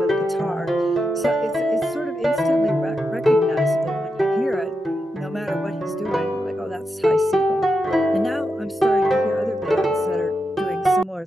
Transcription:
0.09 G3 G4
0.39 E3
0.67 F3 F4
0.96 A3
1.24 D4
1.54 E4
1.82 F4
2.24 D4
2.38 E3 E4
2.68 D3
2.97 C3
3.26 E3 A4
3.42 G4
3.57 D3 E4
3.87 A3 F#4
4.19 G3 G4
4.53 F#3
4.85 E3
5.16 D3
5.48 E3 D4
5.81 F#3
6.05 G2 G3
6.11 B3 B4
7.04 A4
7.33 G4
7.62 F#4
7.84 G2 A3
7.90 C4 E4
8.81 G4
9.02 G2 A3
9.11 C4
9.62 F#2 A3
9.68 D4 A4
9.77 G4
9.84 A4
10.57 G4
10.85 F#4

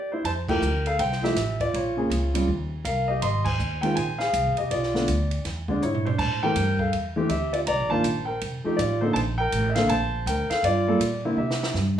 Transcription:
Already playing: G4
0.12 E4 C5
0.24 F2 C5 A5, ride
0.48 F3 A3 E4 G4 A#4 G5, kick, crash
0.62 D2, hi-hat pedal
0.86 A4 F5, ride
0.99 C2 C5 G5, ride
1.12 snare
1.22 F3 A3 E4 G4 E5, snare
1.36 A1, snare, hi-hat pedal, ride
1.60 F4 D5, kick, ride
1.74 A#1 F4 C#5, ride
1.97 C#3 A#3 C4 G#4
2.10 C#2, hi-hat pedal, ride
2.34 C#3 G3 C4 F4, ride
2.48 D#2
2.85 C2 A#4 F5, hi-hat pedal, ride
3.08 G4 D#5
3.22 G#1 D#5 C6, ride
3.44 C5 G#5, kick, crash
3.59 D#2, hi-hat pedal
3.81 D#3 G#3 C4 F4 A#4 G5, ride
3.95 A#1 C5 G#5, ride
4.18 G#4 F5, snare
4.33 C2, hi-hat pedal, ride
4.46 G#1
4.57 G4 D#5, ride
4.71 B1 F4 D5, ride
4.83 snare
4.94 D3 A3 B3 F4, snare
5.08 D2, hi-hat pedal, ride
5.31 ride
5.45 E2, snare, ride
5.68 D3 G#3 C4 D4, kick
5.82 G#2 E4 C#5, hi-hat pedal
5.95 floor tom
6.05 D4 C5, floor tom
6.18 A2 C5 A5, kick, crash
6.43 E3 A3 C4 G4 A#4 G5
6.56 G2, hi-hat pedal, ride
6.79 A4 F5, kick
6.93 E2, ride
7.16 E3 A3 C4 G4
7.29 D2 G4 E5, hi-hat pedal, ride
7.53 F4 D5, ride
7.67 C2 D5 A#5, ride
7.80 A#1
7.90 G1 D#3 A#3 D4 F4 C5 A5
8.04 A#1, hi-hat pedal, ride
8.25 A#4 G5
8.41 F1, ride
8.64 F3 A3 D#4 G4, muted upright bass stroke
8.77 A1 F4 D5, hi-hat pedal, ride
9.01 D3 A#3 C4 D#4 A4 C5
9.13 A#1 C5 A5, ride
9.38 A#4 G5
9.52 A1, hi-hat pedal, ride
9.69 E5
9.75 D3 A#3 C4 A4 F5, snare, ride
9.89 A#1 C5 A5, ride
10.26 D2 A#4 G5, hi-hat pedal, ride
10.50 A4 F5, muted upright bass stroke, snare, ride
10.63 G2 F4 D5, ride
10.88 G3 A#3 F4 A4
11.00 A#2, hi-hat pedal, ride
11.25 D3 A#3 C4 E4
11.37 C3 G4 E5
11.51 snare
11.63 snare
11.74 G2, snare, hi-hat pedal

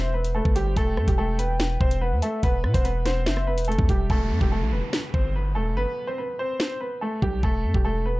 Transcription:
Already playing: E1 C4 C5 E5
0.14 B3 B4
0.25 closed hi-hat
0.35 A3 A4 B4
0.45 G1, kick
0.55 G3 G4 C5, closed hi-hat
0.77 E1 A3 A4 G5, kick, closed hi-hat
0.97 G2, cross-stick
1.08 E1 G3 G4, kick, closed hi-hat
1.18 A3 A4
1.39 B3 B4, closed hi-hat
1.60 snare, closed hi-hat
1.81 E1 C4 C5, kick
1.91 closed hi-hat
2.01 B3 B4 F#5
2.12 E2
2.22 A3 A4 E5, closed hi-hat
2.43 E1 B3 B4 F#5, kick, closed hi-hat
2.64 B2, cross-stick
2.74 E1 C4 C5, kick, closed hi-hat
2.84 B3 B4, closed hi-hat
3.06 C4 C5, snare, closed hi-hat
3.26 F#1 E5, snare
3.37 cross-stick
3.47 B3 B4
3.52 E1
3.58 closed hi-hat
3.65 A3 A4, closed hi-hat
3.72 closed hi-hat
3.79 E2, kick
3.89 E1 G3 G4, kick, closed hi-hat
4.10 E1 A3 A4, kick, downlifter
4.31 G2
4.41 E1 G3 G4, kick
4.52 A3 A4
4.62 B1
4.72 E1 B3 B4
4.93 snare
5.14 G1 C4 C5, kick
5.36 B3 B4
5.55 D#1 A3 A4
5.71 G1
5.77 B3 B4
6.07 C4 C5
6.18 B3 B4
6.39 C4 C5
6.60 snare
6.81 B3 B4
7.01 A3 A4
7.22 B1 G3 G4, kick
7.43 E1 A3 A4, kick
7.64 G2
7.74 E1 G3 G4, kick
7.85 A3 A4
8.06 B3 B4

